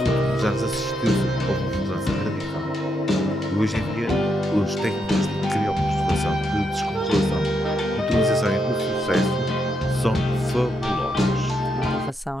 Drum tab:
RD |xxxxxxxxxxxx|xxxxxxxxxxxx|xxxxxxxxxxxx|
SD |---o--o--o--|---o--o--o--|---o-----o--|
BD |o----oo----o|o----oo-----|o----oo----o|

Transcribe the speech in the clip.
últimos anos assistiu-se a uma mudança radical e hoje em dia as técnicas de criopreservação, de descongelação, de utilização e de sucesso são fabulosas. A inovação,